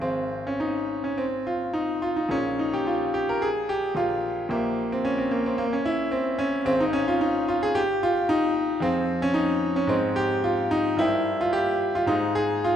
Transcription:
0.00 G#1 C4 G#4 C5 F5
0.47 C#4
0.60 D#4
1.04 C#4
1.18 C4
1.47 F4
1.73 D#4
2.02 F4
2.16 D#4
2.29 A#1 C#4 G#4 A#4 F5
2.59 D#4
2.73 G4
2.87 F4
3.14 G4
3.29 A#4
3.42 G#4
3.69 G4
3.95 A#1 F4 G#4 A#4 F5
4.49 A#1 A#3 G4 C5 E5
4.92 C4
5.05 C#4
5.18 C4
5.31 A#3
5.46 C4
5.58 A#3
5.73 C#4
5.85 E4
6.12 C4
6.39 C#4
6.64 G#1 C4 G#4 C5 F5
6.80 D#4
6.93 C#4
7.08 F4
7.21 D#4
7.48 F4
7.63 G#4
7.75 G4
8.03 F4
8.29 D#4
8.80 F2 C4 G#4 C5 F5
9.22 C#4
9.34 D#4
9.76 C#4
9.87 G#2 C4 G#4 C5 D#5
10.16 G4
10.44 F4
10.71 D#4
10.97 G2 E4 A#4 C5 G5
11.41 F4
11.53 G4
11.95 F4
12.06 G#2 D#4 G#4 C5 F5
12.35 G#4
12.65 F4

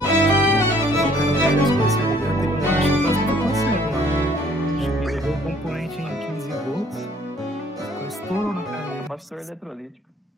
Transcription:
0.04 B3 D4 E4 E5
0.08 G1 G2 E4 E6
0.29 G4 G5 G6
0.50 A1 A2 D4
0.61 F#4 F#5 F#6
0.72 E4 E5 E6
0.82 D4 D5 D6
0.92 F#1 F#2 E4 A4 E5 E6
1.04 C#4 C#5 C#6
1.14 D4 D5 D6
1.32 G2 A3 C#4 E4 E5 E6
1.36 G1 G2 G4
1.47 D4 D5 D6
1.56 C#4 C#5 C#6
1.67 B3 B4 B5
1.77 A1 A2 A3 F#4 A4 A5
2.00 E4
2.21 G1 G2 E4
2.60 F#1 F#2 F#3 A3 D4 F#4
2.64 F#2 D4 F#5
2.85 D4 D5 D6
3.04 G1 G2 B3 E4 B4 B5
3.16 A3 A4 A5
3.28 C#4 C#5 C#6
3.38 B3 B4 B5
3.47 A1 A2 A3 C#4 E4 A4 A5
3.70 E3 E4 E5
3.91 D2 D3 E3 A3 D4 E4 F#4 E5
4.36 E2 D3 E3 D4 D5
4.80 C#2 C#3
5.19 A2 A3 C#4
5.23 A2 A3 E4 C#5 E5
5.34 D4 D5
5.44 C#4 C#5
5.55 D4 D5
5.66 B2 G#3 E4 E5
5.87 F#4 F#5
6.09 G#2 E4 E5
6.30 D4 D5
6.49 A2 B3 C#4 D4 C#5 E5
6.73 B3 B4
6.94 B2 F#3 A3 A4 D5
7.16 B3 B4
7.37 A2 F#3 C#4 C#5
7.59 D4 D5
7.76 B3 D4 E4
7.80 G#2 G#3 B4 E5
7.92 F#4 F#5
8.13 E4 E5
8.23 A2 C#4 F#4 E5 F#5
8.34 G#4 G#5
8.55 A4 A5
8.66 B2 B3 G#4 D5 G#5
8.87 F#4 F#5

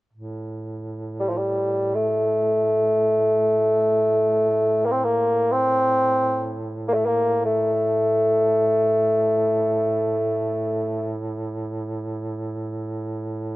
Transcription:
0.13 A2
1.20 G3
1.28 F3
1.37 G3
1.94 A3
4.85 A#3
4.91 C4
5.04 A#3
5.51 C4
6.88 A#3
6.93 A3
7.05 A#3
7.45 A3

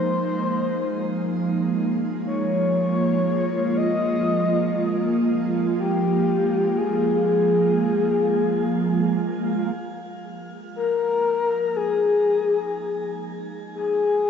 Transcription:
Already playing: F3 G#3 A#3 D#4 C5
1.72 F4
2.26 C#5
3.77 D#5
5.78 G4
6.78 G#4
7.25 G#4
10.76 A#4
10.93 D#4
11.76 G#4
13.75 G#4

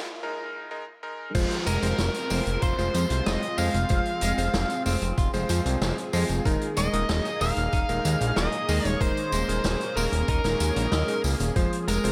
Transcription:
0.23 G#3 D#4 A#4
0.71 G#3 D#4 A#4
1.03 G#3 D#4 A#4
1.35 F1 F3 G#3 C4 F4 G#4 C5, kick, closed hi-hat, crash, tambourine, downlifter
1.51 closed hi-hat
1.66 F1 G#3 A#4 A#5, closed hi-hat, tambourine
1.82 F1 G#3 F4 C5, closed hi-hat, tambourine
1.98 F1, snare, closed hi-hat, tambourine
2.14 closed hi-hat, tambourine
2.30 F1 G#3 C4 F4 C5, open hi-hat, tambourine
2.46 F1, closed hi-hat, tambourine
2.62 F1 F4 C5 C6, kick, closed hi-hat, tambourine
2.78 F1 G#3 F4 C5, closed hi-hat, tambourine
2.94 F2 F3, closed hi-hat, tambourine
3.10 C2, closed hi-hat, tambourine
3.26 F1 G#3 F4 C5 D#5 D#6, snare, closed hi-hat, tambourine
3.42 closed hi-hat
3.58 F2 G#3 F4 C5 F5 F6, open hi-hat, tambourine
3.74 F1, closed hi-hat, tambourine
3.89 F1 F3 G#3 F4 C5, kick, closed hi-hat, tambourine
4.05 closed hi-hat
4.21 F1 G#3, closed hi-hat, tambourine
4.38 F1 G#3 F4 C5, closed hi-hat, tambourine
4.54 F1, snare, closed hi-hat, tambourine
4.70 closed hi-hat, tambourine
4.85 F1 G#3 C4 F4 C5, open hi-hat, tambourine
5.02 F1, closed hi-hat, tambourine
5.18 F1 F4, kick, closed hi-hat, tambourine
5.33 F1 G#3 F4 C5, closed hi-hat, tambourine
5.49 F2 F3, closed hi-hat, tambourine
5.66 C2, closed hi-hat, tambourine
5.81 F1 G#3 F4 C5, snare, closed hi-hat, tambourine
5.98 closed hi-hat
6.13 F2 G#3 F4 C5, open hi-hat, tambourine
6.29 F1, closed hi-hat, tambourine
6.45 D#1 D#3 G#3 A#3 D#4 A#4, kick, closed hi-hat, tambourine
6.61 closed hi-hat
6.77 D#1 G#3 D#5 D#6, closed hi-hat, tambourine
6.93 D#1 G#3 D#4 A#4, closed hi-hat, tambourine
7.09 D#1, snare, closed hi-hat, tambourine
7.25 closed hi-hat, tambourine
7.41 D#1 G#3 A#3 D#4 A#4 F5 F6, open hi-hat, tambourine
7.57 D#1, closed hi-hat, tambourine
7.73 D#1 D#4, kick, closed hi-hat, tambourine
7.89 D#1 G#3 D#4 A#4, closed hi-hat, tambourine
8.05 D#2 D#3, closed hi-hat, tambourine
8.21 A#1, closed hi-hat, tambourine
8.36 D#1 G#3 D#4 A#4 D#5 D#6, snare, closed hi-hat, tambourine
8.52 closed hi-hat
8.69 D#2 G#3 D#4 A#4, open hi-hat, tambourine
8.85 D#1 C#5 C#6, closed hi-hat, tambourine
9.01 D#1 D#3 G#3 C#4 D#4 A#4 C5 C6, kick, closed hi-hat, tambourine
9.17 closed hi-hat
9.32 D#1 G#3, closed hi-hat, tambourine
9.49 D#1 G#3 D#4 A#4, closed hi-hat, tambourine
9.64 D#1, snare, closed hi-hat, tambourine
9.81 closed hi-hat, tambourine
9.96 D#1 G#3 A#3 D#4 A#4 A#5, open hi-hat, tambourine
10.12 D#1, closed hi-hat, tambourine
10.28 D#1 D#4 A#4 A#5, kick, closed hi-hat, tambourine
10.44 D#1 G#3 D#4 A#4, snare, closed hi-hat, tambourine
10.60 D#2, closed hi-hat, tambourine
10.76 A#1, closed hi-hat, tambourine
10.92 D#2 D#5, snare, closed hi-hat, tambourine
11.08 G#3 D#4 A#4, closed hi-hat, tambourine
11.24 C#2 A#3, open hi-hat, tambourine
11.40 D#1, closed hi-hat, tambourine
11.56 F1 F3 G#3 C4 F4 C5, kick, closed hi-hat, tambourine
11.73 closed hi-hat
11.88 F1 G#3 A#4 A#5, closed hi-hat, tambourine
12.03 F1 G#3 F4 C5, closed hi-hat, tambourine

